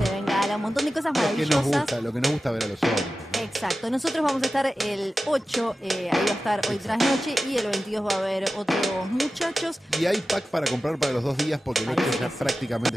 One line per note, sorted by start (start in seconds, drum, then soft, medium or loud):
0.05 closed hi-hat medium
0.28 snare soft
0.42 closed hi-hat soft
0.79 closed hi-hat medium
1.15 snare soft
1.15 open hi-hat medium
1.51 closed hi-hat medium
1.73 closed hi-hat soft
1.88 closed hi-hat medium
2.24 closed hi-hat medium
2.61 closed hi-hat medium
2.83 snare soft
2.97 closed hi-hat medium
3.34 closed hi-hat medium
3.55 closed hi-hat soft
3.70 closed hi-hat medium
4.07 closed hi-hat medium
4.29 closed hi-hat soft
4.44 closed hi-hat medium
4.80 closed hi-hat medium
5.17 closed hi-hat medium
5.54 closed hi-hat medium
5.90 closed hi-hat medium
6.12 snare soft
6.27 closed hi-hat medium
6.63 closed hi-hat medium
7.00 snare soft
7.00 open hi-hat medium
7.37 closed hi-hat medium
7.58 closed hi-hat soft
7.73 closed hi-hat medium
8.10 closed hi-hat medium
8.47 closed hi-hat medium
8.69 snare soft
8.83 closed hi-hat medium
9.20 closed hi-hat medium
9.41 closed hi-hat soft
9.56 closed hi-hat medium
9.93 closed hi-hat medium
10.14 closed hi-hat soft
10.30 closed hi-hat medium
10.66 closed hi-hat medium
11.03 closed hi-hat medium
11.39 closed hi-hat medium
11.76 closed hi-hat medium
11.98 snare soft
12.12 closed hi-hat medium
12.49 closed hi-hat medium
12.85 snare soft
12.85 open hi-hat medium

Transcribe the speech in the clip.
de bengala, un montón de cosas Lo que, nos maravillosas. gusta, lo que nos gusta ver a los hombres. ¿no? Exacto, nosotros vamos a estar el 8, eh, ahí va a estar hoy Exacto. tras noche, y el 22 va a haber otros muchachos. Y hay pack para comprar para los dos días porque el Parece 8 ya sí. prácticamente